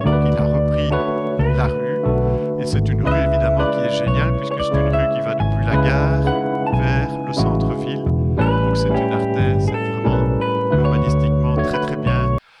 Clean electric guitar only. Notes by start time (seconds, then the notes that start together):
0.01 C#5
0.07 D5
0.92 C#5
1.39 B4
3.07 E5
3.60 D5
4.08 C#5
4.51 C#5
4.59 D5
4.93 E5
5.40 G#5
6.27 F#5
6.67 A5
6.73 G#5
8.41 B4
8.94 G4
9.68 G#4
9.74 A4
10.41 B4
10.85 C#5
11.74 B4
12.07 C#5